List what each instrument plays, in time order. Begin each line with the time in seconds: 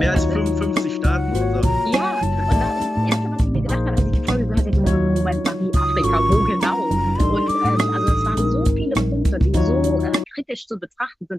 Already playing: tine electric piano A#3 D#4 G#4 C5 D#5 F5 F#5 A#5
0.03 fingered electric bass C#2, kick, high conga
0.15 fingered electric bass D#2, tine electric piano F#3 D#4 F4 C#5, kick, closed hi-hat, muted conga
0.46 closed hi-hat, muted conga
0.62 closed hi-hat
0.76 cross-stick, closed hi-hat, high conga
1.04 fingered electric bass C#2, flute F#5, kick, closed hi-hat
1.31 fingered electric bass G#1, tine electric piano A#3 F4 F#4 C5, closed hi-hat
1.36 cross-stick
1.42 tine electric piano C#5
1.63 fingered electric bass A#1, flute A#5, kick, closed hi-hat, muted conga, low conga
1.92 flute G#5, cross-stick, closed hi-hat, high conga
2.21 fingered electric bass F#1, flute A5, closed hi-hat, high conga
2.37 high conga
2.48 fingered electric bass A1, tine electric piano G3 D#4 G4 D5, kick, closed hi-hat, muted conga
2.55 tine electric piano A3
2.80 muted fingered electric bass stroke, closed hi-hat, muted conga
2.97 fingered electric bass A2
3.09 cross-stick, closed hi-hat, high conga
3.38 fingered electric bass A1, kick, closed hi-hat
3.54 low conga
3.66 fingered electric bass A#1, tine electric piano A#3 D#4 G#4, closed hi-hat
3.70 tine electric piano C5
3.97 fingered electric bass G#1, kick, closed hi-hat, low conga
4.13 kick
4.27 fingered electric bass A#1, cross-stick, closed hi-hat, high conga
4.57 kick, closed hi-hat, high conga
4.72 fingered electric bass C#2, kick, high conga
4.83 fingered electric bass D#2, tine electric piano F#3 D#4 F4 C#5, kick, closed hi-hat, muted conga
5.16 closed hi-hat, muted conga
5.32 closed hi-hat
5.44 cross-stick, closed hi-hat, high conga
5.73 fingered electric bass C#2, flute D#6, kick, closed hi-hat
6.00 fingered electric bass G#1, tine electric piano F#3 C#4 F4 A4, closed hi-hat
6.04 flute C#6
6.10 tine electric piano A#4
6.32 fingered electric bass A#1, kick, closed hi-hat, low conga
6.60 flute A#5, cross-stick, closed hi-hat, high conga
6.90 fingered electric bass F#1, closed hi-hat, high conga
7.07 high conga
7.15 tine electric piano G3, flute B5 C6
7.19 fingered electric bass A1, tine electric piano D4 D#4 A4, kick, closed hi-hat, muted conga
7.48 flute D6, muted fingered electric bass stroke, closed hi-hat, muted conga
7.64 fingered electric bass A2, closed hi-hat
7.77 flute D#6, cross-stick, closed hi-hat, high conga
8.07 fingered electric bass A1, kick, closed hi-hat
8.25 closed hi-hat
8.35 fingered electric bass A#1, tine electric piano G#3 C4 D4 A#4, closed hi-hat
8.44 tine electric piano D#4
8.65 fingered electric bass G#1, kick, closed hi-hat
8.95 fingered electric bass A#1, cross-stick, closed hi-hat, high conga
9.25 kick, closed hi-hat, high conga
9.40 fingered electric bass C#2, kick, high conga
9.53 fingered electric bass D#2, tine electric piano F3 D#4 F4, kick, closed hi-hat, muted conga
9.57 tine electric piano F#3 C#5
9.84 closed hi-hat, muted conga
10.00 closed hi-hat
10.13 cross-stick, closed hi-hat, high conga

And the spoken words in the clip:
Mehr als hatte. 55 Staaten. So. Ja, und das ist das erste, was ich mir gedacht habe, als ich die Folge gehört habe. Moment mal, wie Afrika? Wo genau? Und ähm, also es waren so viele Punkte, die so äh, kritisch zu betrachten sind,